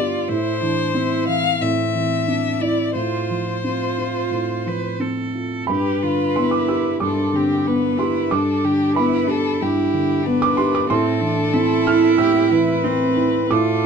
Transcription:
Already playing: G2 D3 B3 F4 G4 D5
0.28 A2 E4 C5
0.61 E3 D4
0.94 C4 E4
1.27 E3 F5
1.60 A2 C4 E5
1.94 E3
2.28 C4 D4
2.60 E4 D5
2.95 A2 F4 C5
3.30 F3
3.63 C4 F4
3.98 F4
4.31 A2
4.66 F3 B4
5.00 C4 A4
5.35 F4
5.67 G2 G4 B4 B5
6.03 D3 F4
6.36 B3 E4 C6
6.51 D6
6.68 G4 E6
7.00 G2 D4 A4 D6
7.33 D3 C4 G4
7.66 B3 B4
7.98 E4 G4 C6
8.31 G2 D4 A4 D6
8.64 D3 G4
8.96 B3 E4 B4 B5
9.28 D4 G4 A4
9.61 G2 E4 G4
9.94 D3
10.24 B3 D4 B4
10.42 D6
10.57 G4 C6
10.75 D6
10.90 A2 C4 A4 C6
11.21 E3 D4
11.54 C4 E4
11.86 E4 F6
12.18 A2 G4 E6
12.51 E3 B4
12.84 C4
13.16 E4
13.51 A2 F4 A4 D6

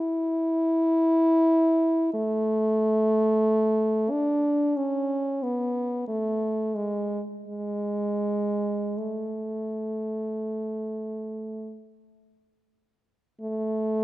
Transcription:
Already playing: E4
2.14 A3
4.11 D4
4.77 C#4
5.43 B3
6.08 A3
6.75 G#3
7.48 G#3
8.97 A3
13.41 A3

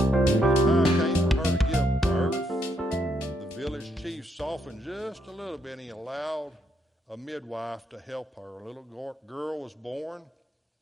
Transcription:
Already playing: C2
0.13 G3 C4 F4 C5
0.27 A2, closed hi-hat
0.42 C2 G3 C4 F4 G4
0.56 closed hi-hat
0.73 F2
0.85 F2, snare, closed hi-hat
1.15 F2, closed hi-hat
1.31 kick
1.44 F2 E5, closed hi-hat
1.60 kick
1.73 C2 F5, closed hi-hat
2.02 F2 G3 C4 F4 G4, kick, closed hi-hat
2.32 F5, closed hi-hat
2.49 G3 C4 F4 A4
2.62 closed hi-hat
2.77 G3 C4 F4 A4, muted fretless electric bass stroke
2.91 F2 E5, closed hi-hat
3.09 D2
3.21 D5, closed hi-hat
3.51 muted fretless electric bass stroke, closed hi-hat
3.67 A2, kick
3.80 closed hi-hat
3.97 kick
4.10 closed hi-hat
4.39 C2 G3 C4 F4 G4, kick, closed hi-hat
4.70 closed hi-hat
4.85 G3 C4 F4 C5
4.98 A2, closed hi-hat
5.14 C2 G3 C4 F4 G4
5.28 closed hi-hat
5.45 F2
5.58 F2, kick
5.86 F2 D5, snare
6.04 F5, snare
6.16 F2 G5, snare
6.33 A5, muted fretless electric bass stroke
6.46 C2, snare
6.63 floor tom

